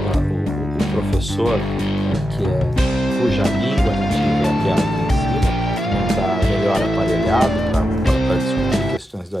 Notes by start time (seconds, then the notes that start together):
Already playing: G1 G2 D3 G3
0.13 G2 D3, kick, closed hi-hat
0.46 D2 G2 D3, closed hi-hat
0.79 D2 G2 D3 G3, snare, closed hi-hat
0.97 G1
1.13 G2 D3, kick, closed hi-hat
1.29 G2, closed hi-hat
1.46 G1 G2 D3 G3, closed hi-hat
1.79 G1 G2 D3 G3, closed hi-hat
2.12 A1 G2 D3, snare
2.44 B1 G2 D3, mid tom
2.61 floor tom
2.76 C2 C3 G3 C4 G4 C5, kick, crash, shaker
2.96 shaker
3.11 closed hi-hat, shaker
3.28 G1
3.44 E4 E5, snare, closed hi-hat, shaker
3.78 G1 F4 F5, kick, closed hi-hat, shaker
3.96 shaker
4.09 D2 A2 D3 D4 F4 A4 D5, closed hi-hat, shaker
4.44 A4 A5, closed hi-hat, shaker
4.59 A1, shaker
4.77 snare, closed hi-hat, shaker
4.94 shaker
5.09 C2 G4 G5, kick, closed hi-hat, shaker
5.28 shaker
5.42 A#1 A#2 F3 A#3 D4 F4 A#4 D5, kick, closed hi-hat, shaker
5.61 shaker
5.76 F4 F5, closed hi-hat
5.92 F1
6.09 snare, closed hi-hat, shaker
6.20 E4
6.25 E5
6.40 A1 A2 E3 A3 C4 E4 A4 C5, kick, closed hi-hat, shaker
6.45 E5
6.58 shaker
6.75 A1 E4 E5, closed hi-hat, shaker
7.08 closed hi-hat, shaker
7.25 E1, snare, shaker
7.41 D4 D5, snare, closed hi-hat, shaker
7.57 shaker
7.74 E1, kick, closed hi-hat, shaker
7.91 shaker
8.05 C2 C3 G3 C4 E4 G4 C5, kick, closed hi-hat, shaker
8.24 shaker
8.40 closed hi-hat, shaker
8.57 G1
8.72 E4 E5, snare, closed hi-hat, shaker